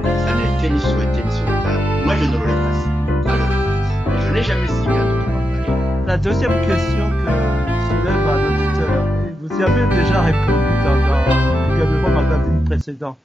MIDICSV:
0, 0, Header, 1, 4, 480
1, 0, Start_track
1, 0, Key_signature, 0, "major"
1, 0, Tempo, 400802
1, 42, Time_signature, 4, 2, 24, 8
1, 15345, End_track
2, 0, Start_track
2, 0, Title_t, "Saxophone section"
2, 0, Program_c, 0, 65
2, 57, Note_on_c, 0, 62, 60
2, 62, Note_on_c, 0, 56, 62
2, 68, Note_on_c, 0, 65, 90
2, 310, Note_off_c, 0, 56, 0
2, 311, Note_off_c, 0, 65, 0
2, 313, Note_off_c, 0, 62, 0
2, 325, Note_on_c, 0, 56, 65
2, 328, Note_on_c, 0, 62, 67
2, 336, Note_on_c, 0, 65, 90
2, 775, Note_off_c, 0, 65, 0
2, 804, Note_off_c, 0, 62, 0
2, 818, Note_on_c, 0, 62, 65
2, 819, Note_on_c, 0, 67, 85
2, 820, Note_on_c, 0, 60, 68
2, 1194, Note_off_c, 0, 67, 0
2, 1236, Note_off_c, 0, 56, 0
2, 1502, Note_on_c, 0, 68, 84
2, 1723, Note_off_c, 0, 62, 0
2, 1724, Note_off_c, 0, 60, 0
2, 1750, Note_off_c, 0, 68, 0
2, 1766, Note_on_c, 0, 67, 80
2, 1972, Note_off_c, 0, 67, 0
2, 1983, Note_on_c, 0, 62, 68
2, 1983, Note_on_c, 0, 65, 66
2, 1988, Note_on_c, 0, 69, 93
2, 2712, Note_off_c, 0, 65, 0
2, 2726, Note_on_c, 0, 65, 75
2, 2734, Note_off_c, 0, 69, 0
2, 2892, Note_off_c, 0, 62, 0
2, 2934, Note_off_c, 0, 65, 0
2, 2940, Note_on_c, 0, 59, 60
2, 2944, Note_on_c, 0, 62, 57
2, 2952, Note_on_c, 0, 65, 81
2, 3650, Note_off_c, 0, 65, 0
2, 3852, Note_off_c, 0, 59, 0
2, 3854, Note_off_c, 0, 62, 0
2, 3908, Note_on_c, 0, 59, 60
2, 3912, Note_on_c, 0, 64, 58
2, 3915, Note_on_c, 0, 67, 87
2, 4161, Note_off_c, 0, 67, 0
2, 4164, Note_off_c, 0, 59, 0
2, 4165, Note_off_c, 0, 64, 0
2, 4178, Note_on_c, 0, 59, 64
2, 4179, Note_on_c, 0, 64, 67
2, 4182, Note_on_c, 0, 67, 81
2, 4624, Note_off_c, 0, 67, 0
2, 4668, Note_on_c, 0, 69, 74
2, 4868, Note_off_c, 0, 69, 0
2, 4869, Note_off_c, 0, 64, 0
2, 4875, Note_on_c, 0, 67, 65
2, 4881, Note_on_c, 0, 71, 85
2, 4883, Note_on_c, 0, 64, 61
2, 5089, Note_off_c, 0, 59, 0
2, 5144, Note_off_c, 0, 67, 0
2, 5144, Note_off_c, 0, 71, 0
2, 5158, Note_on_c, 0, 67, 75
2, 5354, Note_off_c, 0, 67, 0
2, 5361, Note_on_c, 0, 71, 84
2, 5612, Note_on_c, 0, 69, 81
2, 5624, Note_off_c, 0, 71, 0
2, 5786, Note_off_c, 0, 64, 0
2, 5821, Note_off_c, 0, 69, 0
2, 5840, Note_on_c, 0, 64, 63
2, 5840, Note_on_c, 0, 67, 83
2, 5842, Note_on_c, 0, 60, 63
2, 6279, Note_off_c, 0, 67, 0
2, 6288, Note_off_c, 0, 60, 0
2, 6288, Note_off_c, 0, 64, 0
2, 6302, Note_on_c, 0, 60, 52
2, 6302, Note_on_c, 0, 64, 71
2, 6303, Note_on_c, 0, 55, 52
2, 7217, Note_off_c, 0, 55, 0
2, 7217, Note_off_c, 0, 60, 0
2, 7265, Note_off_c, 0, 64, 0
2, 7758, Note_on_c, 0, 57, 64
2, 7762, Note_on_c, 0, 60, 66
2, 7762, Note_on_c, 0, 64, 89
2, 8009, Note_off_c, 0, 57, 0
2, 8009, Note_off_c, 0, 64, 0
2, 8013, Note_off_c, 0, 60, 0
2, 8022, Note_on_c, 0, 64, 94
2, 8024, Note_on_c, 0, 57, 67
2, 8027, Note_on_c, 0, 60, 66
2, 8468, Note_off_c, 0, 64, 0
2, 8498, Note_on_c, 0, 67, 88
2, 8693, Note_off_c, 0, 57, 0
2, 8696, Note_off_c, 0, 60, 0
2, 8706, Note_off_c, 0, 67, 0
2, 8708, Note_on_c, 0, 57, 69
2, 8710, Note_on_c, 0, 60, 64
2, 8712, Note_on_c, 0, 65, 86
2, 9173, Note_off_c, 0, 57, 0
2, 9174, Note_off_c, 0, 65, 0
2, 9180, Note_off_c, 0, 60, 0
2, 9188, Note_on_c, 0, 57, 62
2, 9189, Note_on_c, 0, 65, 88
2, 9195, Note_on_c, 0, 60, 63
2, 9634, Note_off_c, 0, 57, 0
2, 9635, Note_off_c, 0, 65, 0
2, 9638, Note_off_c, 0, 60, 0
2, 9673, Note_on_c, 0, 67, 95
2, 9674, Note_on_c, 0, 62, 68
2, 9676, Note_on_c, 0, 59, 68
2, 11061, Note_off_c, 0, 62, 0
2, 11062, Note_off_c, 0, 59, 0
2, 11109, Note_off_c, 0, 67, 0
2, 11857, Note_on_c, 0, 67, 91
2, 11861, Note_on_c, 0, 62, 65
2, 11864, Note_on_c, 0, 59, 66
2, 12301, Note_off_c, 0, 67, 0
2, 12345, Note_on_c, 0, 69, 84
2, 12530, Note_off_c, 0, 59, 0
2, 12531, Note_off_c, 0, 62, 0
2, 12544, Note_on_c, 0, 59, 65
2, 12546, Note_off_c, 0, 69, 0
2, 12546, Note_on_c, 0, 62, 65
2, 12552, Note_on_c, 0, 67, 91
2, 13295, Note_off_c, 0, 67, 0
2, 13312, Note_on_c, 0, 71, 103
2, 13450, Note_off_c, 0, 59, 0
2, 13450, Note_off_c, 0, 62, 0
2, 13507, Note_off_c, 0, 71, 0
2, 13510, Note_on_c, 0, 64, 81
2, 13510, Note_on_c, 0, 67, 79
2, 13521, Note_on_c, 0, 72, 114
2, 13761, Note_off_c, 0, 72, 0
2, 13789, Note_on_c, 0, 69, 101
2, 13980, Note_off_c, 0, 64, 0
2, 13984, Note_off_c, 0, 69, 0
2, 13986, Note_off_c, 0, 67, 0
2, 13989, Note_on_c, 0, 60, 59
2, 13994, Note_on_c, 0, 64, 61
2, 14001, Note_on_c, 0, 67, 86
2, 14887, Note_off_c, 0, 60, 0
2, 14889, Note_off_c, 0, 64, 0
2, 14892, Note_off_c, 0, 67, 0
2, 15345, End_track
3, 0, Start_track
3, 0, Title_t, "Grand piano"
3, 0, Program_c, 1, 0
3, 37, Note_on_c, 1, 56, 64
3, 41, Note_on_c, 1, 62, 63
3, 43, Note_on_c, 1, 65, 62
3, 48, Note_on_c, 1, 72, 74
3, 631, Note_off_c, 1, 56, 0
3, 634, Note_off_c, 1, 62, 0
3, 635, Note_off_c, 1, 65, 0
3, 637, Note_off_c, 1, 72, 0
3, 1003, Note_on_c, 1, 72, 76
3, 1005, Note_on_c, 1, 56, 66
3, 1005, Note_on_c, 1, 65, 62
3, 1009, Note_on_c, 1, 62, 61
3, 1445, Note_off_c, 1, 72, 0
3, 1446, Note_off_c, 1, 56, 0
3, 1446, Note_off_c, 1, 65, 0
3, 1448, Note_off_c, 1, 62, 0
3, 1757, Note_on_c, 1, 62, 53
3, 1758, Note_on_c, 1, 56, 58
3, 1758, Note_on_c, 1, 68, 66
3, 1759, Note_on_c, 1, 65, 51
3, 1884, Note_off_c, 1, 56, 0
3, 1884, Note_off_c, 1, 62, 0
3, 1884, Note_off_c, 1, 68, 0
3, 1885, Note_off_c, 1, 65, 0
3, 1964, Note_on_c, 1, 62, 62
3, 1966, Note_on_c, 1, 55, 64
3, 1968, Note_on_c, 1, 65, 57
3, 1969, Note_on_c, 1, 43, 58
3, 1971, Note_on_c, 1, 71, 74
3, 2559, Note_off_c, 1, 62, 0
3, 2560, Note_off_c, 1, 55, 0
3, 2560, Note_off_c, 1, 65, 0
3, 2562, Note_off_c, 1, 71, 0
3, 2677, Note_off_c, 1, 43, 0
3, 2919, Note_on_c, 1, 55, 61
3, 2924, Note_on_c, 1, 62, 59
3, 2926, Note_on_c, 1, 70, 58
3, 2927, Note_on_c, 1, 65, 62
3, 2983, Note_on_c, 1, 71, 73
3, 2995, Note_off_c, 1, 70, 0
3, 3367, Note_off_c, 1, 55, 0
3, 3369, Note_off_c, 1, 62, 0
3, 3370, Note_off_c, 1, 65, 0
3, 3399, Note_off_c, 1, 71, 0
3, 3685, Note_on_c, 1, 55, 63
3, 3686, Note_on_c, 1, 62, 63
3, 3686, Note_on_c, 1, 65, 63
3, 3689, Note_on_c, 1, 71, 73
3, 3812, Note_off_c, 1, 55, 0
3, 3812, Note_off_c, 1, 62, 0
3, 3812, Note_off_c, 1, 65, 0
3, 3814, Note_off_c, 1, 71, 0
3, 3890, Note_on_c, 1, 55, 64
3, 3893, Note_on_c, 1, 48, 56
3, 3896, Note_on_c, 1, 71, 70
3, 3897, Note_on_c, 1, 59, 58
3, 3898, Note_on_c, 1, 64, 58
3, 4485, Note_off_c, 1, 55, 0
3, 4488, Note_off_c, 1, 59, 0
3, 4488, Note_off_c, 1, 71, 0
3, 4489, Note_off_c, 1, 64, 0
3, 4602, Note_off_c, 1, 48, 0
3, 4857, Note_on_c, 1, 55, 66
3, 4861, Note_on_c, 1, 60, 63
3, 4863, Note_on_c, 1, 64, 61
3, 4863, Note_on_c, 1, 73, 59
3, 4920, Note_on_c, 1, 74, 71
3, 4927, Note_off_c, 1, 73, 0
3, 5298, Note_off_c, 1, 55, 0
3, 5300, Note_off_c, 1, 60, 0
3, 5301, Note_off_c, 1, 64, 0
3, 5330, Note_off_c, 1, 74, 0
3, 5611, Note_on_c, 1, 55, 57
3, 5611, Note_on_c, 1, 60, 54
3, 5614, Note_on_c, 1, 64, 50
3, 5617, Note_on_c, 1, 67, 61
3, 5738, Note_off_c, 1, 55, 0
3, 5738, Note_off_c, 1, 60, 0
3, 5739, Note_off_c, 1, 64, 0
3, 5741, Note_off_c, 1, 67, 0
3, 5813, Note_on_c, 1, 55, 65
3, 5814, Note_on_c, 1, 60, 58
3, 5815, Note_on_c, 1, 45, 58
3, 5816, Note_on_c, 1, 64, 61
3, 5819, Note_on_c, 1, 68, 61
3, 5873, Note_on_c, 1, 69, 73
3, 5886, Note_off_c, 1, 68, 0
3, 6409, Note_off_c, 1, 55, 0
3, 6409, Note_off_c, 1, 60, 0
3, 6410, Note_off_c, 1, 64, 0
3, 6439, Note_off_c, 1, 69, 0
3, 6525, Note_off_c, 1, 45, 0
3, 6790, Note_on_c, 1, 55, 67
3, 6792, Note_on_c, 1, 70, 75
3, 6795, Note_on_c, 1, 60, 62
3, 6796, Note_on_c, 1, 48, 56
3, 6797, Note_on_c, 1, 62, 45
3, 6855, Note_on_c, 1, 64, 61
3, 6856, Note_off_c, 1, 62, 0
3, 7227, Note_off_c, 1, 55, 0
3, 7228, Note_off_c, 1, 70, 0
3, 7229, Note_off_c, 1, 60, 0
3, 7259, Note_off_c, 1, 64, 0
3, 7496, Note_off_c, 1, 48, 0
3, 7535, Note_on_c, 1, 55, 69
3, 7537, Note_on_c, 1, 60, 64
3, 7539, Note_on_c, 1, 70, 79
3, 7543, Note_on_c, 1, 64, 62
3, 7661, Note_off_c, 1, 55, 0
3, 7662, Note_off_c, 1, 60, 0
3, 7663, Note_off_c, 1, 70, 0
3, 7665, Note_off_c, 1, 64, 0
3, 7749, Note_on_c, 1, 57, 66
3, 7752, Note_on_c, 1, 72, 75
3, 7753, Note_on_c, 1, 64, 64
3, 7753, Note_on_c, 1, 65, 62
3, 8338, Note_off_c, 1, 57, 0
3, 8339, Note_off_c, 1, 72, 0
3, 8340, Note_off_c, 1, 64, 0
3, 8340, Note_off_c, 1, 65, 0
3, 8705, Note_on_c, 1, 57, 68
3, 8706, Note_on_c, 1, 76, 60
3, 8713, Note_on_c, 1, 65, 62
3, 8714, Note_on_c, 1, 74, 71
3, 9145, Note_off_c, 1, 57, 0
3, 9146, Note_off_c, 1, 76, 0
3, 9149, Note_off_c, 1, 65, 0
3, 9150, Note_off_c, 1, 74, 0
3, 9457, Note_on_c, 1, 57, 59
3, 9459, Note_on_c, 1, 64, 53
3, 9463, Note_on_c, 1, 71, 68
3, 9465, Note_on_c, 1, 65, 57
3, 9583, Note_off_c, 1, 57, 0
3, 9584, Note_off_c, 1, 64, 0
3, 9586, Note_off_c, 1, 71, 0
3, 9587, Note_off_c, 1, 65, 0
3, 9665, Note_on_c, 1, 62, 61
3, 9668, Note_on_c, 1, 65, 60
3, 9670, Note_on_c, 1, 43, 61
3, 9670, Note_on_c, 1, 71, 72
3, 9671, Note_on_c, 1, 55, 67
3, 10256, Note_off_c, 1, 62, 0
3, 10257, Note_off_c, 1, 65, 0
3, 10258, Note_off_c, 1, 71, 0
3, 10259, Note_off_c, 1, 55, 0
3, 10373, Note_off_c, 1, 43, 0
3, 10629, Note_on_c, 1, 62, 73
3, 10631, Note_on_c, 1, 55, 77
3, 10635, Note_on_c, 1, 72, 70
3, 10636, Note_on_c, 1, 65, 66
3, 10689, Note_on_c, 1, 74, 85
3, 10696, Note_off_c, 1, 72, 0
3, 11066, Note_off_c, 1, 62, 0
3, 11067, Note_off_c, 1, 55, 0
3, 11069, Note_off_c, 1, 65, 0
3, 11096, Note_off_c, 1, 74, 0
3, 11378, Note_on_c, 1, 62, 61
3, 11379, Note_on_c, 1, 55, 69
3, 11382, Note_on_c, 1, 67, 77
3, 11383, Note_on_c, 1, 65, 60
3, 11502, Note_off_c, 1, 55, 0
3, 11502, Note_off_c, 1, 62, 0
3, 11504, Note_off_c, 1, 65, 0
3, 11504, Note_off_c, 1, 67, 0
3, 11575, Note_on_c, 1, 55, 83
3, 11575, Note_on_c, 1, 71, 100
3, 11576, Note_on_c, 1, 43, 77
3, 11579, Note_on_c, 1, 59, 79
3, 11579, Note_on_c, 1, 62, 82
3, 12167, Note_off_c, 1, 55, 0
3, 12167, Note_off_c, 1, 71, 0
3, 12169, Note_off_c, 1, 59, 0
3, 12169, Note_off_c, 1, 62, 0
3, 12282, Note_off_c, 1, 43, 0
3, 12545, Note_on_c, 1, 55, 75
3, 12545, Note_on_c, 1, 71, 76
3, 12548, Note_on_c, 1, 59, 69
3, 12548, Note_on_c, 1, 62, 65
3, 13130, Note_off_c, 1, 55, 0
3, 13130, Note_off_c, 1, 71, 0
3, 13131, Note_off_c, 1, 59, 0
3, 13131, Note_off_c, 1, 62, 0
3, 13491, Note_on_c, 1, 72, 84
3, 13493, Note_on_c, 1, 48, 63
3, 13495, Note_on_c, 1, 55, 73
3, 13496, Note_on_c, 1, 60, 65
3, 13496, Note_on_c, 1, 64, 67
3, 14079, Note_off_c, 1, 72, 0
3, 14081, Note_off_c, 1, 55, 0
3, 14081, Note_off_c, 1, 64, 0
3, 14082, Note_off_c, 1, 60, 0
3, 14194, Note_off_c, 1, 48, 0
3, 14441, Note_on_c, 1, 60, 69
3, 14441, Note_on_c, 1, 64, 67
3, 14442, Note_on_c, 1, 55, 71
3, 14444, Note_on_c, 1, 71, 83
3, 15031, Note_off_c, 1, 55, 0
3, 15031, Note_off_c, 1, 60, 0
3, 15031, Note_off_c, 1, 64, 0
3, 15032, Note_off_c, 1, 71, 0
3, 15345, End_track
4, 0, Start_track
4, 0, Title_t, "Fingered electric bass"
4, 0, Program_c, 2, 33
4, 40, Note_on_c, 2, 29, 96
4, 451, Note_off_c, 2, 29, 0
4, 521, Note_on_c, 2, 36, 87
4, 932, Note_off_c, 2, 36, 0
4, 1000, Note_on_c, 2, 36, 81
4, 1412, Note_off_c, 2, 36, 0
4, 1479, Note_on_c, 2, 33, 84
4, 1715, Note_off_c, 2, 33, 0
4, 1748, Note_on_c, 2, 32, 85
4, 1931, Note_off_c, 2, 32, 0
4, 1957, Note_on_c, 2, 31, 92
4, 2372, Note_off_c, 2, 31, 0
4, 2450, Note_on_c, 2, 38, 84
4, 2860, Note_off_c, 2, 38, 0
4, 2929, Note_on_c, 2, 38, 88
4, 3340, Note_off_c, 2, 38, 0
4, 3415, Note_on_c, 2, 38, 84
4, 3647, Note_off_c, 2, 38, 0
4, 3690, Note_on_c, 2, 37, 76
4, 3866, Note_off_c, 2, 37, 0
4, 3902, Note_on_c, 2, 36, 93
4, 4309, Note_off_c, 2, 36, 0
4, 4384, Note_on_c, 2, 31, 77
4, 4791, Note_off_c, 2, 31, 0
4, 4869, Note_on_c, 2, 31, 88
4, 5274, Note_off_c, 2, 31, 0
4, 5351, Note_on_c, 2, 35, 84
4, 5579, Note_off_c, 2, 35, 0
4, 5629, Note_on_c, 2, 34, 76
4, 5799, Note_off_c, 2, 34, 0
4, 5832, Note_on_c, 2, 33, 84
4, 6236, Note_off_c, 2, 33, 0
4, 6311, Note_on_c, 2, 35, 80
4, 6717, Note_off_c, 2, 35, 0
4, 6800, Note_on_c, 2, 36, 92
4, 7202, Note_off_c, 2, 36, 0
4, 7273, Note_on_c, 2, 31, 80
4, 7502, Note_off_c, 2, 31, 0
4, 7540, Note_on_c, 2, 30, 72
4, 7716, Note_off_c, 2, 30, 0
4, 7756, Note_on_c, 2, 29, 93
4, 8160, Note_off_c, 2, 29, 0
4, 8234, Note_on_c, 2, 36, 89
4, 8639, Note_off_c, 2, 36, 0
4, 8723, Note_on_c, 2, 36, 86
4, 9124, Note_off_c, 2, 36, 0
4, 9192, Note_on_c, 2, 33, 87
4, 9422, Note_off_c, 2, 33, 0
4, 9463, Note_on_c, 2, 32, 82
4, 9638, Note_off_c, 2, 32, 0
4, 9670, Note_on_c, 2, 31, 97
4, 10077, Note_off_c, 2, 31, 0
4, 10157, Note_on_c, 2, 38, 84
4, 10560, Note_off_c, 2, 38, 0
4, 10630, Note_on_c, 2, 31, 81
4, 11036, Note_off_c, 2, 31, 0
4, 11583, Note_on_c, 2, 31, 105
4, 11814, Note_off_c, 2, 31, 0
4, 11856, Note_on_c, 2, 35, 87
4, 12032, Note_off_c, 2, 35, 0
4, 12061, Note_on_c, 2, 33, 87
4, 12292, Note_off_c, 2, 33, 0
4, 12327, Note_on_c, 2, 31, 86
4, 12505, Note_off_c, 2, 31, 0
4, 12535, Note_on_c, 2, 35, 89
4, 12768, Note_off_c, 2, 35, 0
4, 12803, Note_on_c, 2, 33, 86
4, 12982, Note_off_c, 2, 33, 0
4, 13013, Note_on_c, 2, 37, 92
4, 13421, Note_off_c, 2, 37, 0
4, 13490, Note_on_c, 2, 36, 101
4, 13722, Note_off_c, 2, 36, 0
4, 13766, Note_on_c, 2, 40, 88
4, 13941, Note_off_c, 2, 40, 0
4, 13959, Note_on_c, 2, 31, 82
4, 14195, Note_off_c, 2, 31, 0
4, 14229, Note_on_c, 2, 35, 88
4, 14410, Note_off_c, 2, 35, 0
4, 14451, Note_on_c, 2, 36, 92
4, 14856, Note_off_c, 2, 36, 0
4, 14927, Note_on_c, 2, 39, 92
4, 15332, Note_off_c, 2, 39, 0
4, 15345, End_track
0, 0, End_of_file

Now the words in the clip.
ça n'était ni souhaité ni souhaitable. Moi, je ne l'aurais pas signé à leur place. Et je n'ai jamais signé un document pareil. La deuxième question que soulève un auditeur, et vous y avez déjà répondu dans un Gabiro magazine précédent,